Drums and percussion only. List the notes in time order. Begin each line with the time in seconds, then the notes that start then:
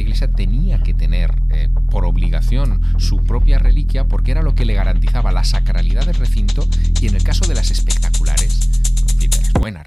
0.11 shaker
0.23 shaker
0.34 shaker
0.46 shaker
0.58 shaker
0.70 shaker
0.81 shaker
0.94 shaker
1.05 shaker
1.17 shaker
1.29 shaker
1.41 shaker
1.52 shaker
1.65 shaker
1.76 shaker
1.88 shaker
2.00 shaker
2.12 shaker
2.23 shaker
2.35 shaker
2.47 shaker
2.59 shaker
2.71 shaker
2.83 shaker
2.94 shaker
3.06 shaker
3.18 shaker
3.30 shaker
3.41 shaker
3.54 shaker
3.65 shaker
3.77 shaker
3.89 shaker
4.01 shaker
4.12 shaker
4.24 shaker
4.36 shaker
4.48 shaker
4.60 shaker
4.72 shaker
4.83 shaker
4.95 shaker
5.07 shaker
5.19 shaker
5.30 shaker
5.42 shaker
5.54 shaker
5.66 shaker
5.78 shaker
5.90 shaker
6.01 shaker
6.13 shaker
6.25 shaker
6.37 shaker
6.49 shaker
6.61 shaker
6.72 shaker
6.84 shaker
6.96 shaker
7.08 shaker
7.19 shaker
7.32 shaker
7.43 shaker
7.55 shaker
7.67 shaker
7.79 shaker
7.90 shaker
8.02 shaker
8.14 shaker
8.26 shaker
8.37 shaker
8.50 shaker
8.61 shaker
8.73 shaker
8.85 shaker
8.97 shaker
9.08 shaker
9.20 shaker
9.32 shaker
9.44 shaker
9.56 kick, shaker